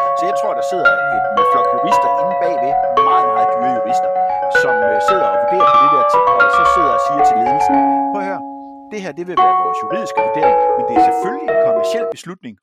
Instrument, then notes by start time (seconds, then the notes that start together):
celesta
Already playing: C#5 F5 C#6
0.06 C#5
0.19 F5
0.33 C#5
0.45 F5
0.59 C#5
0.71 F5
0.85 C#5 F6
0.99 F5
1.12 F#5
1.24 C#5
1.37 B4 C#6
1.52 F5
1.65 C#5
1.78 F5
1.92 C#5 B5
2.05 F5
2.18 C#5
2.31 F5
2.45 C#5
2.58 F5
2.71 F#5
2.83 C#5
2.97 A4 C#6
3.10 F#5
3.23 C#5
3.36 F#5
3.49 C#5
3.62 F#5
3.76 C#5
3.89 F#5
4.03 C#5
4.15 F#5
4.29 G#5
4.42 C#5
4.55 B4 F#6
4.68 G#5
4.82 D5
4.95 G#5
5.08 D5 E6
5.21 G#5
5.34 D5
5.48 G#5
5.60 D5 D6
5.67 E6
5.74 G#5 D6
5.87 A5
6.00 D5
6.14 B4 B5
6.27 F5 C#6
6.39 C#5 F6
6.53 F5 D6
6.65 C#5 C#6
6.80 F5
6.93 C#5
7.06 F5
7.19 A4 F#5
7.33 F#5
7.46 C#5 G#5
7.60 F#5 A5
7.69 C#4 C#5 F5
7.74 G#5
9.37 F#4 F#5 C#6
9.65 A4
9.90 C#5
10.17 A4 C#5 A5
10.43 B4 C#5 G#5
10.69 A4
10.96 E4 A#4 F#5
11.22 F#4
11.48 A#4 E5
11.76 F#4
12.01 A#4